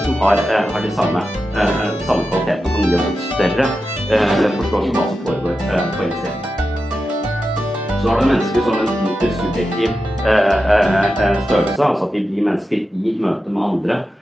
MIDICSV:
0, 0, Header, 1, 8, 480
1, 0, Start_track
1, 0, Key_signature, 1, "major"
1, 0, Tempo, 327332
1, 53, Time_signature, 4, 2, 24, 8
1, 17245, End_track
2, 0, Start_track
2, 0, Title_t, "Fiddle"
2, 0, Program_c, 0, 110
2, 59, Note_on_c, 0, 78, 96
2, 327, Note_on_c, 0, 76, 105
2, 349, Note_off_c, 0, 78, 0
2, 549, Note_on_c, 0, 74, 90
2, 571, Note_off_c, 0, 76, 0
2, 807, Note_off_c, 0, 74, 0
2, 821, Note_on_c, 0, 72, 89
2, 1017, Note_on_c, 0, 74, 109
2, 1039, Note_off_c, 0, 72, 0
2, 1281, Note_off_c, 0, 74, 0
2, 1293, Note_on_c, 0, 66, 51
2, 1494, Note_on_c, 0, 69, 84
2, 1516, Note_off_c, 0, 66, 0
2, 1760, Note_off_c, 0, 69, 0
2, 1770, Note_on_c, 0, 74, 104
2, 1973, Note_on_c, 0, 72, 87
2, 1995, Note_off_c, 0, 74, 0
2, 2225, Note_off_c, 0, 72, 0
2, 2234, Note_on_c, 0, 74, 97
2, 2453, Note_on_c, 0, 76, 106
2, 2475, Note_off_c, 0, 74, 0
2, 2711, Note_on_c, 0, 73, 91
2, 2733, Note_off_c, 0, 76, 0
2, 2937, Note_on_c, 0, 74, 97
2, 2959, Note_off_c, 0, 73, 0
2, 3416, Note_off_c, 0, 74, 0
2, 3884, Note_on_c, 0, 81, 101
2, 4150, Note_on_c, 0, 79, 113
2, 4172, Note_off_c, 0, 81, 0
2, 4372, Note_on_c, 0, 78, 99
2, 4394, Note_off_c, 0, 79, 0
2, 4623, Note_off_c, 0, 78, 0
2, 4632, Note_on_c, 0, 76, 100
2, 4855, Note_on_c, 0, 78, 115
2, 4877, Note_off_c, 0, 76, 0
2, 5127, Note_on_c, 0, 69, 84
2, 5149, Note_off_c, 0, 78, 0
2, 5331, Note_on_c, 0, 72, 85
2, 5353, Note_off_c, 0, 69, 0
2, 5598, Note_off_c, 0, 72, 0
2, 5606, Note_on_c, 0, 76, 114
2, 5811, Note_on_c, 0, 74, 93
2, 5833, Note_off_c, 0, 76, 0
2, 6085, Note_on_c, 0, 72, 96
2, 6107, Note_off_c, 0, 74, 0
2, 6296, Note_on_c, 0, 71, 81
2, 6318, Note_off_c, 0, 72, 0
2, 6551, Note_off_c, 0, 71, 0
2, 6559, Note_on_c, 0, 69, 87
2, 6759, Note_off_c, 0, 69, 0
2, 6780, Note_on_c, 0, 71, 92
2, 6937, Note_off_c, 0, 71, 0
2, 17245, End_track
3, 0, Start_track
3, 0, Title_t, "Mandolin"
3, 0, Program_c, 1, 25
3, 526, Note_on_c, 1, 57, 77
3, 533, Note_on_c, 1, 66, 86
3, 537, Note_on_c, 1, 74, 91
3, 543, Note_on_c, 1, 81, 88
3, 675, Note_off_c, 1, 57, 0
3, 679, Note_off_c, 1, 66, 0
3, 681, Note_off_c, 1, 74, 0
3, 684, Note_off_c, 1, 81, 0
3, 1484, Note_on_c, 1, 57, 96
3, 1493, Note_on_c, 1, 66, 94
3, 1497, Note_on_c, 1, 74, 106
3, 1500, Note_on_c, 1, 81, 104
3, 1635, Note_off_c, 1, 57, 0
3, 1639, Note_off_c, 1, 66, 0
3, 1641, Note_off_c, 1, 74, 0
3, 1643, Note_off_c, 1, 81, 0
3, 2447, Note_on_c, 1, 57, 85
3, 2453, Note_on_c, 1, 64, 86
3, 2459, Note_on_c, 1, 72, 84
3, 2465, Note_on_c, 1, 81, 101
3, 2597, Note_off_c, 1, 57, 0
3, 2599, Note_off_c, 1, 64, 0
3, 2602, Note_off_c, 1, 72, 0
3, 2605, Note_off_c, 1, 81, 0
3, 3399, Note_on_c, 1, 57, 97
3, 3408, Note_on_c, 1, 64, 98
3, 3412, Note_on_c, 1, 72, 100
3, 3415, Note_on_c, 1, 81, 107
3, 3553, Note_off_c, 1, 57, 0
3, 3557, Note_off_c, 1, 64, 0
3, 3559, Note_off_c, 1, 72, 0
3, 3560, Note_off_c, 1, 81, 0
3, 4361, Note_on_c, 1, 60, 83
3, 4368, Note_on_c, 1, 66, 92
3, 4372, Note_on_c, 1, 74, 94
3, 4377, Note_on_c, 1, 81, 102
3, 4513, Note_off_c, 1, 60, 0
3, 4517, Note_off_c, 1, 66, 0
3, 4519, Note_off_c, 1, 74, 0
3, 4521, Note_off_c, 1, 81, 0
3, 5317, Note_on_c, 1, 60, 98
3, 5324, Note_on_c, 1, 66, 100
3, 5328, Note_on_c, 1, 74, 107
3, 5332, Note_on_c, 1, 81, 103
3, 5471, Note_off_c, 1, 60, 0
3, 5475, Note_off_c, 1, 66, 0
3, 5477, Note_off_c, 1, 74, 0
3, 5479, Note_off_c, 1, 81, 0
3, 6281, Note_on_c, 1, 59, 91
3, 6288, Note_on_c, 1, 67, 89
3, 6294, Note_on_c, 1, 74, 92
3, 6297, Note_on_c, 1, 79, 97
3, 6433, Note_off_c, 1, 59, 0
3, 6437, Note_off_c, 1, 67, 0
3, 6440, Note_off_c, 1, 74, 0
3, 6441, Note_off_c, 1, 79, 0
3, 7241, Note_on_c, 1, 59, 98
3, 7247, Note_on_c, 1, 67, 109
3, 7253, Note_on_c, 1, 74, 90
3, 7257, Note_on_c, 1, 79, 107
3, 7393, Note_off_c, 1, 59, 0
3, 7396, Note_off_c, 1, 67, 0
3, 7399, Note_off_c, 1, 74, 0
3, 7401, Note_off_c, 1, 79, 0
3, 8204, Note_on_c, 1, 81, 80
3, 8466, Note_off_c, 1, 81, 0
3, 8472, Note_on_c, 1, 78, 90
3, 8682, Note_off_c, 1, 78, 0
3, 8688, Note_on_c, 1, 79, 89
3, 8948, Note_off_c, 1, 79, 0
3, 8955, Note_on_c, 1, 72, 68
3, 9165, Note_off_c, 1, 72, 0
3, 9170, Note_on_c, 1, 76, 87
3, 9429, Note_off_c, 1, 76, 0
3, 9436, Note_on_c, 1, 79, 112
3, 9645, Note_off_c, 1, 79, 0
3, 9651, Note_on_c, 1, 78, 89
3, 9909, Note_off_c, 1, 78, 0
3, 9918, Note_on_c, 1, 76, 86
3, 10126, Note_off_c, 1, 76, 0
3, 10128, Note_on_c, 1, 74, 83
3, 10388, Note_off_c, 1, 74, 0
3, 10403, Note_on_c, 1, 76, 86
3, 10606, Note_off_c, 1, 76, 0
3, 10612, Note_on_c, 1, 78, 96
3, 10870, Note_off_c, 1, 78, 0
3, 10879, Note_on_c, 1, 76, 87
3, 11087, Note_off_c, 1, 76, 0
3, 11092, Note_on_c, 1, 74, 95
3, 11350, Note_off_c, 1, 74, 0
3, 11356, Note_on_c, 1, 72, 91
3, 11565, Note_off_c, 1, 72, 0
3, 11574, Note_on_c, 1, 71, 86
3, 11831, Note_off_c, 1, 71, 0
3, 11833, Note_on_c, 1, 67, 80
3, 12043, Note_off_c, 1, 67, 0
3, 12055, Note_on_c, 1, 66, 72
3, 12311, Note_off_c, 1, 66, 0
3, 12315, Note_on_c, 1, 69, 80
3, 12521, Note_off_c, 1, 69, 0
3, 12527, Note_on_c, 1, 71, 82
3, 12787, Note_off_c, 1, 71, 0
3, 12798, Note_on_c, 1, 72, 89
3, 13005, Note_off_c, 1, 72, 0
3, 13011, Note_on_c, 1, 74, 113
3, 13269, Note_off_c, 1, 74, 0
3, 13279, Note_on_c, 1, 71, 91
3, 13486, Note_off_c, 1, 71, 0
3, 13496, Note_on_c, 1, 72, 96
3, 13752, Note_off_c, 1, 72, 0
3, 13765, Note_on_c, 1, 71, 80
3, 13970, Note_off_c, 1, 71, 0
3, 13978, Note_on_c, 1, 69, 71
3, 14229, Note_off_c, 1, 69, 0
3, 14247, Note_on_c, 1, 69, 78
3, 15358, Note_off_c, 1, 69, 0
3, 16362, Note_on_c, 1, 79, 83
3, 16624, Note_off_c, 1, 79, 0
3, 16631, Note_on_c, 1, 72, 77
3, 16841, Note_on_c, 1, 76, 93
3, 16842, Note_off_c, 1, 72, 0
3, 17104, Note_off_c, 1, 76, 0
3, 17113, Note_on_c, 1, 79, 125
3, 17245, Note_off_c, 1, 79, 0
3, 17245, End_track
4, 0, Start_track
4, 0, Title_t, "Resonator guitar played with a steel bar"
4, 0, Program_c, 2, 25
4, 54, Note_on_c, 2, 74, 74
4, 337, Note_off_c, 2, 74, 0
4, 337, Note_on_c, 2, 72, 78
4, 560, Note_off_c, 2, 72, 0
4, 560, Note_on_c, 2, 69, 65
4, 794, Note_off_c, 2, 69, 0
4, 811, Note_on_c, 2, 69, 65
4, 1005, Note_off_c, 2, 69, 0
4, 1023, Note_on_c, 2, 69, 76
4, 1284, Note_off_c, 2, 69, 0
4, 1508, Note_on_c, 2, 66, 65
4, 1766, Note_off_c, 2, 66, 0
4, 1771, Note_on_c, 2, 71, 90
4, 2006, Note_off_c, 2, 71, 0
4, 2006, Note_on_c, 2, 69, 64
4, 2256, Note_off_c, 2, 69, 0
4, 2266, Note_on_c, 2, 71, 87
4, 2482, Note_off_c, 2, 71, 0
4, 2482, Note_on_c, 2, 72, 79
4, 2736, Note_off_c, 2, 72, 0
4, 2736, Note_on_c, 2, 69, 79
4, 2932, Note_off_c, 2, 69, 0
4, 2950, Note_on_c, 2, 69, 67
4, 3422, Note_off_c, 2, 69, 0
4, 3877, Note_on_c, 2, 78, 86
4, 4140, Note_off_c, 2, 78, 0
4, 4140, Note_on_c, 2, 76, 88
4, 4351, Note_off_c, 2, 76, 0
4, 4351, Note_on_c, 2, 74, 72
4, 4628, Note_off_c, 2, 74, 0
4, 4638, Note_on_c, 2, 72, 78
4, 4845, Note_off_c, 2, 72, 0
4, 4845, Note_on_c, 2, 74, 84
4, 5124, Note_off_c, 2, 74, 0
4, 5124, Note_on_c, 2, 66, 62
4, 5345, Note_off_c, 2, 66, 0
4, 5345, Note_on_c, 2, 69, 75
4, 5602, Note_on_c, 2, 72, 84
4, 5605, Note_off_c, 2, 69, 0
4, 5832, Note_off_c, 2, 72, 0
4, 5832, Note_on_c, 2, 71, 72
4, 6099, Note_off_c, 2, 71, 0
4, 6099, Note_on_c, 2, 69, 72
4, 6303, Note_off_c, 2, 69, 0
4, 6303, Note_on_c, 2, 67, 62
4, 6564, Note_off_c, 2, 67, 0
4, 6571, Note_on_c, 2, 66, 78
4, 6765, Note_off_c, 2, 66, 0
4, 6802, Note_on_c, 2, 67, 73
4, 7035, Note_off_c, 2, 67, 0
4, 17245, End_track
5, 0, Start_track
5, 0, Title_t, "Five-string banjo"
5, 0, Program_c, 3, 105
5, 547, Note_on_c, 3, 57, 62
5, 553, Note_on_c, 3, 62, 66
5, 560, Note_off_c, 3, 62, 0
5, 560, Note_on_c, 3, 62, 62
5, 658, Note_off_c, 3, 57, 0
5, 661, Note_off_c, 3, 62, 0
5, 1503, Note_on_c, 3, 57, 66
5, 1511, Note_on_c, 3, 62, 66
5, 1513, Note_off_c, 3, 62, 0
5, 1513, Note_on_c, 3, 62, 64
5, 1616, Note_off_c, 3, 57, 0
5, 1620, Note_off_c, 3, 62, 0
5, 2459, Note_on_c, 3, 57, 65
5, 2466, Note_on_c, 3, 60, 69
5, 2476, Note_on_c, 3, 64, 65
5, 2574, Note_off_c, 3, 57, 0
5, 2578, Note_off_c, 3, 60, 0
5, 2580, Note_off_c, 3, 64, 0
5, 3426, Note_on_c, 3, 57, 67
5, 3431, Note_on_c, 3, 60, 66
5, 3441, Note_on_c, 3, 64, 60
5, 3537, Note_off_c, 3, 57, 0
5, 3541, Note_off_c, 3, 60, 0
5, 3543, Note_off_c, 3, 64, 0
5, 4382, Note_on_c, 3, 57, 61
5, 4394, Note_on_c, 3, 60, 68
5, 4398, Note_on_c, 3, 62, 65
5, 4496, Note_off_c, 3, 57, 0
5, 4499, Note_off_c, 3, 60, 0
5, 4503, Note_off_c, 3, 62, 0
5, 5348, Note_on_c, 3, 57, 66
5, 5355, Note_on_c, 3, 60, 65
5, 5358, Note_on_c, 3, 62, 66
5, 5458, Note_off_c, 3, 57, 0
5, 5460, Note_off_c, 3, 60, 0
5, 5463, Note_off_c, 3, 62, 0
5, 6297, Note_on_c, 3, 55, 65
5, 6304, Note_on_c, 3, 59, 66
5, 6306, Note_on_c, 3, 62, 67
5, 6413, Note_off_c, 3, 55, 0
5, 6414, Note_off_c, 3, 59, 0
5, 6417, Note_off_c, 3, 62, 0
5, 7261, Note_on_c, 3, 55, 67
5, 7266, Note_on_c, 3, 59, 62
5, 7269, Note_on_c, 3, 62, 66
5, 7374, Note_off_c, 3, 55, 0
5, 7375, Note_off_c, 3, 59, 0
5, 7378, Note_off_c, 3, 62, 0
5, 7734, Note_on_c, 3, 55, 67
5, 7999, Note_on_c, 3, 64, 57
5, 8202, Note_off_c, 3, 55, 0
5, 8219, Note_on_c, 3, 55, 57
5, 8487, Note_on_c, 3, 67, 60
5, 8650, Note_off_c, 3, 64, 0
5, 8697, Note_on_c, 3, 60, 69
5, 8908, Note_off_c, 3, 55, 0
5, 8942, Note_off_c, 3, 67, 0
5, 8960, Note_on_c, 3, 67, 57
5, 9179, Note_on_c, 3, 55, 70
5, 9387, Note_off_c, 3, 60, 0
5, 9450, Note_on_c, 3, 64, 55
5, 9610, Note_off_c, 3, 67, 0
5, 9651, Note_off_c, 3, 55, 0
5, 9657, Note_on_c, 3, 57, 75
5, 9658, Note_off_c, 3, 64, 0
5, 10132, Note_off_c, 3, 57, 0
5, 10149, Note_on_c, 3, 57, 57
5, 10411, Note_on_c, 3, 62, 61
5, 10612, Note_off_c, 3, 62, 0
5, 10630, Note_on_c, 3, 62, 65
5, 10833, Note_off_c, 3, 57, 0
5, 10873, Note_off_c, 3, 62, 0
5, 10890, Note_on_c, 3, 62, 64
5, 11086, Note_off_c, 3, 62, 0
5, 11103, Note_on_c, 3, 62, 59
5, 11339, Note_off_c, 3, 62, 0
5, 11356, Note_on_c, 3, 62, 62
5, 11572, Note_off_c, 3, 62, 0
5, 11572, Note_on_c, 3, 55, 75
5, 11841, Note_on_c, 3, 62, 56
5, 12043, Note_off_c, 3, 55, 0
5, 12061, Note_on_c, 3, 55, 59
5, 12323, Note_on_c, 3, 67, 60
5, 12491, Note_off_c, 3, 62, 0
5, 12533, Note_on_c, 3, 59, 60
5, 12749, Note_off_c, 3, 55, 0
5, 12786, Note_off_c, 3, 67, 0
5, 12804, Note_on_c, 3, 67, 62
5, 13011, Note_on_c, 3, 55, 75
5, 13225, Note_off_c, 3, 59, 0
5, 13282, Note_on_c, 3, 62, 60
5, 13452, Note_off_c, 3, 67, 0
5, 13491, Note_off_c, 3, 55, 0
5, 13494, Note_off_c, 3, 62, 0
5, 13497, Note_on_c, 3, 57, 73
5, 13766, Note_on_c, 3, 65, 59
5, 13968, Note_off_c, 3, 57, 0
5, 13986, Note_on_c, 3, 57, 56
5, 14248, Note_on_c, 3, 67, 58
5, 14413, Note_off_c, 3, 65, 0
5, 14464, Note_on_c, 3, 65, 59
5, 14671, Note_off_c, 3, 57, 0
5, 14734, Note_on_c, 3, 60, 55
5, 14894, Note_off_c, 3, 67, 0
5, 14941, Note_on_c, 3, 67, 54
5, 15150, Note_off_c, 3, 65, 0
5, 15205, Note_on_c, 3, 65, 58
5, 15377, Note_off_c, 3, 60, 0
5, 15416, Note_off_c, 3, 65, 0
5, 15416, Note_off_c, 3, 67, 0
5, 15426, Note_on_c, 3, 55, 70
5, 15700, Note_on_c, 3, 64, 53
5, 15891, Note_off_c, 3, 55, 0
5, 15908, Note_on_c, 3, 55, 57
5, 16170, Note_on_c, 3, 67, 60
5, 16340, Note_off_c, 3, 64, 0
5, 16374, Note_on_c, 3, 64, 67
5, 16592, Note_off_c, 3, 55, 0
5, 16649, Note_on_c, 3, 55, 58
5, 16815, Note_off_c, 3, 67, 0
5, 16858, Note_on_c, 3, 67, 54
5, 17066, Note_off_c, 3, 64, 0
5, 17123, Note_on_c, 3, 64, 59
5, 17245, Note_off_c, 3, 55, 0
5, 17245, Note_off_c, 3, 64, 0
5, 17245, Note_off_c, 3, 67, 0
5, 17245, End_track
6, 0, Start_track
6, 0, Title_t, "Steel-string acoustic guitar"
6, 0, Program_c, 4, 25
6, 57, Note_on_c, 4, 50, 93
6, 510, Note_off_c, 4, 50, 0
6, 527, Note_on_c, 4, 50, 83
6, 541, Note_on_c, 4, 57, 93
6, 548, Note_on_c, 4, 62, 102
6, 559, Note_on_c, 4, 66, 92
6, 989, Note_off_c, 4, 50, 0
6, 996, Note_off_c, 4, 57, 0
6, 1000, Note_off_c, 4, 62, 0
6, 1005, Note_off_c, 4, 66, 0
6, 1011, Note_on_c, 4, 42, 81
6, 1471, Note_off_c, 4, 42, 0
6, 1487, Note_on_c, 4, 43, 87
6, 1949, Note_off_c, 4, 43, 0
6, 1965, Note_on_c, 4, 45, 93
6, 2443, Note_on_c, 4, 52, 81
6, 2454, Note_on_c, 4, 57, 90
6, 2462, Note_on_c, 4, 60, 83
6, 2476, Note_on_c, 4, 64, 95
6, 2887, Note_off_c, 4, 45, 0
6, 2907, Note_off_c, 4, 52, 0
6, 2913, Note_off_c, 4, 57, 0
6, 2917, Note_off_c, 4, 60, 0
6, 2924, Note_off_c, 4, 64, 0
6, 2925, Note_on_c, 4, 40, 93
6, 3394, Note_on_c, 4, 52, 87
6, 3409, Note_on_c, 4, 57, 93
6, 3415, Note_on_c, 4, 60, 85
6, 3422, Note_on_c, 4, 64, 95
6, 3648, Note_off_c, 4, 64, 0
6, 3659, Note_off_c, 4, 52, 0
6, 3666, Note_off_c, 4, 57, 0
6, 3666, Note_on_c, 4, 64, 60
6, 3670, Note_off_c, 4, 60, 0
6, 3692, Note_on_c, 4, 60, 50
6, 3847, Note_off_c, 4, 40, 0
6, 3879, Note_off_c, 4, 64, 0
6, 3892, Note_off_c, 4, 60, 0
6, 3900, Note_on_c, 4, 50, 93
6, 4342, Note_off_c, 4, 50, 0
6, 4359, Note_on_c, 4, 50, 93
6, 4373, Note_on_c, 4, 57, 93
6, 4390, Note_on_c, 4, 60, 105
6, 4391, Note_on_c, 4, 66, 98
6, 4825, Note_off_c, 4, 50, 0
6, 4832, Note_off_c, 4, 57, 0
6, 4840, Note_off_c, 4, 60, 0
6, 4841, Note_off_c, 4, 66, 0
6, 4856, Note_on_c, 4, 47, 88
6, 5314, Note_off_c, 4, 47, 0
6, 5342, Note_on_c, 4, 45, 89
6, 5796, Note_off_c, 4, 45, 0
6, 5813, Note_on_c, 4, 43, 93
6, 6279, Note_on_c, 4, 50, 85
6, 6295, Note_on_c, 4, 55, 83
6, 6298, Note_on_c, 4, 59, 92
6, 6308, Note_on_c, 4, 67, 98
6, 6730, Note_off_c, 4, 43, 0
6, 6739, Note_off_c, 4, 50, 0
6, 6752, Note_off_c, 4, 55, 0
6, 6754, Note_off_c, 4, 59, 0
6, 6757, Note_on_c, 4, 50, 93
6, 6759, Note_off_c, 4, 67, 0
6, 7223, Note_off_c, 4, 50, 0
6, 7240, Note_on_c, 4, 50, 91
6, 7252, Note_on_c, 4, 55, 94
6, 7259, Note_on_c, 4, 59, 106
6, 7268, Note_on_c, 4, 67, 103
6, 7492, Note_off_c, 4, 67, 0
6, 7502, Note_off_c, 4, 50, 0
6, 7507, Note_off_c, 4, 55, 0
6, 7509, Note_on_c, 4, 67, 53
6, 7511, Note_off_c, 4, 59, 0
6, 7535, Note_on_c, 4, 59, 51
6, 7714, Note_on_c, 4, 48, 88
6, 7720, Note_off_c, 4, 67, 0
6, 7733, Note_off_c, 4, 59, 0
6, 8192, Note_on_c, 4, 52, 83
6, 8204, Note_on_c, 4, 55, 90
6, 8213, Note_on_c, 4, 60, 89
6, 8218, Note_on_c, 4, 64, 99
6, 8640, Note_off_c, 4, 48, 0
6, 8661, Note_off_c, 4, 52, 0
6, 8667, Note_off_c, 4, 55, 0
6, 8672, Note_off_c, 4, 60, 0
6, 8674, Note_off_c, 4, 64, 0
6, 8691, Note_on_c, 4, 59, 87
6, 9150, Note_off_c, 4, 59, 0
6, 9160, Note_on_c, 4, 48, 90
6, 9625, Note_off_c, 4, 48, 0
6, 9649, Note_on_c, 4, 50, 90
6, 10112, Note_off_c, 4, 50, 0
6, 10130, Note_on_c, 4, 50, 86
6, 10141, Note_on_c, 4, 57, 96
6, 10152, Note_on_c, 4, 62, 89
6, 10158, Note_on_c, 4, 66, 99
6, 10590, Note_off_c, 4, 50, 0
6, 10595, Note_off_c, 4, 57, 0
6, 10601, Note_off_c, 4, 62, 0
6, 10604, Note_off_c, 4, 66, 0
6, 10606, Note_on_c, 4, 45, 92
6, 11085, Note_on_c, 4, 50, 90
6, 11099, Note_on_c, 4, 57, 91
6, 11103, Note_on_c, 4, 62, 99
6, 11115, Note_on_c, 4, 66, 98
6, 11526, Note_off_c, 4, 45, 0
6, 11547, Note_off_c, 4, 50, 0
6, 11554, Note_off_c, 4, 57, 0
6, 11556, Note_off_c, 4, 62, 0
6, 11562, Note_off_c, 4, 66, 0
6, 11562, Note_on_c, 4, 43, 93
6, 12036, Note_on_c, 4, 50, 83
6, 12047, Note_on_c, 4, 55, 81
6, 12055, Note_on_c, 4, 59, 97
6, 12058, Note_on_c, 4, 67, 99
6, 12484, Note_off_c, 4, 43, 0
6, 12503, Note_off_c, 4, 50, 0
6, 12508, Note_off_c, 4, 55, 0
6, 12512, Note_off_c, 4, 59, 0
6, 12514, Note_off_c, 4, 67, 0
6, 12530, Note_on_c, 4, 50, 95
6, 12976, Note_off_c, 4, 50, 0
6, 12993, Note_on_c, 4, 50, 98
6, 13007, Note_on_c, 4, 55, 96
6, 13019, Note_on_c, 4, 59, 102
6, 13024, Note_on_c, 4, 67, 102
6, 13256, Note_off_c, 4, 67, 0
6, 13258, Note_off_c, 4, 50, 0
6, 13264, Note_off_c, 4, 55, 0
6, 13270, Note_off_c, 4, 59, 0
6, 13274, Note_on_c, 4, 67, 62
6, 13307, Note_on_c, 4, 59, 55
6, 13482, Note_off_c, 4, 67, 0
6, 13490, Note_on_c, 4, 41, 93
6, 13499, Note_off_c, 4, 59, 0
6, 13975, Note_on_c, 4, 53, 86
6, 13988, Note_on_c, 4, 57, 97
6, 13993, Note_on_c, 4, 60, 97
6, 14005, Note_on_c, 4, 65, 104
6, 14203, Note_off_c, 4, 65, 0
6, 14221, Note_on_c, 4, 65, 63
6, 14227, Note_off_c, 4, 60, 0
6, 14228, Note_off_c, 4, 53, 0
6, 14235, Note_off_c, 4, 57, 0
6, 14245, Note_on_c, 4, 60, 51
6, 14408, Note_off_c, 4, 41, 0
6, 14435, Note_off_c, 4, 65, 0
6, 14447, Note_off_c, 4, 60, 0
6, 14450, Note_on_c, 4, 45, 95
6, 14910, Note_off_c, 4, 45, 0
6, 14926, Note_on_c, 4, 47, 92
6, 15388, Note_off_c, 4, 47, 0
6, 15402, Note_on_c, 4, 48, 91
6, 15866, Note_on_c, 4, 52, 82
6, 15882, Note_on_c, 4, 55, 89
6, 15887, Note_on_c, 4, 60, 93
6, 15896, Note_on_c, 4, 64, 96
6, 16126, Note_off_c, 4, 64, 0
6, 16134, Note_off_c, 4, 52, 0
6, 16142, Note_off_c, 4, 55, 0
6, 16143, Note_on_c, 4, 64, 61
6, 16144, Note_off_c, 4, 60, 0
6, 16171, Note_on_c, 4, 60, 52
6, 16324, Note_off_c, 4, 48, 0
6, 16356, Note_off_c, 4, 64, 0
6, 16363, Note_on_c, 4, 43, 92
6, 16370, Note_off_c, 4, 60, 0
6, 16834, Note_on_c, 4, 52, 91
6, 16844, Note_on_c, 4, 55, 98
6, 16860, Note_on_c, 4, 60, 96
6, 16866, Note_on_c, 4, 64, 95
6, 17245, Note_off_c, 4, 43, 0
6, 17245, Note_off_c, 4, 52, 0
6, 17245, Note_off_c, 4, 55, 0
6, 17245, Note_off_c, 4, 60, 0
6, 17245, Note_off_c, 4, 64, 0
6, 17245, End_track
7, 0, Start_track
7, 0, Title_t, "Upright bass"
7, 0, Program_c, 5, 32
7, 57, Note_on_c, 5, 38, 92
7, 681, Note_off_c, 5, 38, 0
7, 1023, Note_on_c, 5, 33, 88
7, 1644, Note_off_c, 5, 33, 0
7, 1979, Note_on_c, 5, 33, 95
7, 2602, Note_off_c, 5, 33, 0
7, 2935, Note_on_c, 5, 28, 87
7, 3560, Note_off_c, 5, 28, 0
7, 3889, Note_on_c, 5, 38, 92
7, 4515, Note_off_c, 5, 38, 0
7, 4852, Note_on_c, 5, 33, 86
7, 5477, Note_off_c, 5, 33, 0
7, 5810, Note_on_c, 5, 31, 95
7, 6435, Note_off_c, 5, 31, 0
7, 6769, Note_on_c, 5, 38, 92
7, 7394, Note_off_c, 5, 38, 0
7, 7730, Note_on_c, 5, 36, 87
7, 8355, Note_off_c, 5, 36, 0
7, 8686, Note_on_c, 5, 31, 88
7, 9313, Note_off_c, 5, 31, 0
7, 9653, Note_on_c, 5, 38, 101
7, 10277, Note_off_c, 5, 38, 0
7, 10611, Note_on_c, 5, 33, 86
7, 11236, Note_off_c, 5, 33, 0
7, 11571, Note_on_c, 5, 31, 98
7, 12196, Note_off_c, 5, 31, 0
7, 12542, Note_on_c, 5, 38, 86
7, 13163, Note_off_c, 5, 38, 0
7, 13509, Note_on_c, 5, 29, 95
7, 14128, Note_off_c, 5, 29, 0
7, 14467, Note_on_c, 5, 36, 93
7, 15086, Note_off_c, 5, 36, 0
7, 15420, Note_on_c, 5, 36, 93
7, 15729, Note_off_c, 5, 36, 0
7, 15897, Note_on_c, 5, 33, 84
7, 16303, Note_off_c, 5, 33, 0
7, 16384, Note_on_c, 5, 35, 86
7, 16787, Note_off_c, 5, 35, 0
7, 16850, Note_on_c, 5, 36, 86
7, 17245, Note_off_c, 5, 36, 0
7, 17245, End_track
8, 0, Start_track
8, 0, Title_t, "Muted resonator guitar played with a steel bar strokes"
8, 1312, Note_on_c, 9, 29, 42
8, 1459, Note_off_c, 9, 29, 0
8, 17245, End_track
0, 0, End_of_file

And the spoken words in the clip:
som har, eh, har de samme, eh, samme kvalitetene og kan gi oss et større eh, forståelse av hva som foregår på innsiden. Så har du mennesker som en intersubjektiv størrelse, altså at vi blir mennesker i møte med andre.